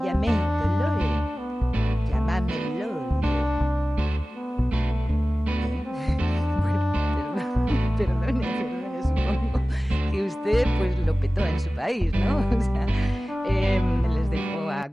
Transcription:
Already playing: trombone C4
0.14 fingered electric bass D2
0.27 fingered electric bass E2, clean electric guitar A3 D4 F#4 C5, trombone D4
0.64 fingered electric bass F#2
0.87 muted clean electric guitar stroke
1.00 fingered electric bass D2, clean electric guitar A3 D4 F#4 C5
1.38 trombone B3
1.61 fingered electric bass B1
1.74 fingered electric bass A1, clean electric guitar A3 D4 F#4 B4, trombone A3
2.12 fingered electric bass C2, trombone A3
2.49 clean electric guitar A3 D4 F#4 B4, trombone B3
2.86 trombone C4
3.10 fingered electric bass D2
3.23 fingered electric bass C2, clean electric guitar A3 D4 F#4 C5, trombone D4
3.61 fingered electric bass C2
3.98 fingered electric bass D2, clean electric guitar A3 D4 F#4 C5
4.35 trombone B3
4.59 fingered electric bass B1
4.72 fingered electric bass B1, clean electric guitar A3 D4 F#4 B4, trombone A3
5.09 fingered electric bass D2, trombone A3
5.46 clean electric guitar A3 D4 F#4 B4, trombone B3
5.85 trombone C4
6.08 fingered electric bass D2
6.19 fingered electric bass E2, clean electric guitar A3 D4 F#4 C5, trombone D4
6.58 fingered electric bass F#2
6.81 muted clean electric guitar stroke
6.94 fingered electric bass D2, clean electric guitar A3 D4 F#4 C5
7.34 trombone B3
7.56 fingered electric bass B1
7.67 fingered electric bass A1, clean electric guitar A3 D4 F#4 B4, trombone A3
8.06 fingered electric bass B1, trombone A3
8.42 clean electric guitar A3 D4 F#4 B4, trombone B3
8.81 trombone C4
9.04 fingered electric bass D2
9.17 fingered electric bass C2, clean electric guitar A3 D4 F#4 C5
9.55 fingered electric bass C2
9.90 fingered electric bass D2, clean electric guitar A3 D4 F#4 C5
9.94 trombone D4
10.53 fingered electric bass B1
10.65 fingered electric bass B1, clean electric guitar A3 D4 F#4 B4
11.03 fingered electric bass F#1
11.39 fingered electric bass D2, clean electric guitar A3 D4 F#4 B4
12.01 fingered electric bass E1
12.13 fingered electric bass G1, clean electric guitar G3 D4 E4 B4, trombone G3
12.51 fingered electric bass B1
12.75 muted clean electric guitar stroke
12.88 fingered electric bass G1, clean electric guitar G3 D4 E4 B4, trombone B3
13.28 trombone D4
13.49 fingered electric bass A1
13.62 fingered electric bass G1, clean electric guitar G3 D4 F#4 B4
13.66 trombone B3
13.99 fingered electric bass B1, trombone A3
14.26 trombone G3
14.35 clean electric guitar G3 D4 F#4 B4

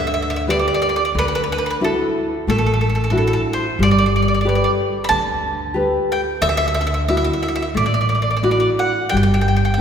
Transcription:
Already playing: upright bass D2, nylon-string guitar D3
0.07 mandolin E5
0.14 mandolin E5
0.22 mandolin E5
0.30 mandolin E5
0.36 mandolin E5
0.48 nylon-string guitar G4 B4 D5, mandolin D5
0.59 mandolin D5
0.68 mandolin D5
0.74 mandolin D5
0.82 mandolin D5
0.89 mandolin D5
0.96 mandolin D5
1.05 mandolin D5
1.15 upright bass D2, nylon-string guitar D3, mandolin B4
1.28 mandolin B4
1.35 mandolin B4
1.44 mandolin B4
1.52 mandolin B4
1.58 mandolin B4
1.66 mandolin B4
1.71 mandolin B4
1.81 nylon-string guitar D4 E4 F#4, mandolin A4
2.47 upright bass A1, nylon-string guitar A3, mandolin A4
2.58 mandolin A4
2.66 mandolin A4
2.74 mandolin A4
2.81 mandolin A4
2.90 mandolin A4
2.95 mandolin A4
3.04 mandolin A4
3.10 nylon-string guitar D4 E4 F#4, mandolin A4
3.18 mandolin A4
3.27 mandolin A4
3.33 mandolin A4
3.53 mandolin C5
3.79 upright bass G1, nylon-string guitar G3, mandolin D5
3.91 mandolin D5
3.99 mandolin D5
4.16 mandolin D5
4.22 mandolin D5
4.28 mandolin D5
4.34 mandolin D5
4.41 nylon-string guitar G4, mandolin D5
4.45 nylon-string guitar A4 B4, mandolin D5
4.55 mandolin D5
4.64 mandolin D5
5.04 mandolin B5
5.09 upright bass D2, nylon-string guitar D3, mandolin A5
5.74 nylon-string guitar G4 A4 B4
6.12 mandolin G5
6.41 upright bass D2, nylon-string guitar D3, mandolin E5
6.49 mandolin E5
6.57 mandolin E5
6.68 mandolin E5
6.75 mandolin E5
6.81 mandolin E5
6.87 mandolin E5
6.94 mandolin E5
7.08 nylon-string guitar D4 E4 F#4, mandolin E5
7.17 mandolin E5
7.24 mandolin E5
7.33 mandolin E5
7.43 mandolin E5
7.48 mandolin E5
7.56 mandolin E5
7.62 mandolin E5
7.74 upright bass A1, nylon-string guitar A3, mandolin D5
7.86 mandolin D5
7.94 mandolin D5
8.01 mandolin D5
8.09 mandolin D5
8.15 mandolin D5
8.22 mandolin D5
8.31 mandolin D5
8.37 mandolin D5
8.43 nylon-string guitar D4 E4 F#4, mandolin D5
8.51 mandolin D5
8.60 mandolin D5
8.79 mandolin F#5
9.09 upright bass G1, nylon-string guitar G3, mandolin G5
9.17 mandolin G5
9.23 mandolin G5
9.34 mandolin G5
9.41 mandolin G5
9.48 mandolin G5
9.56 mandolin G5
9.65 mandolin G5
9.74 mandolin G5

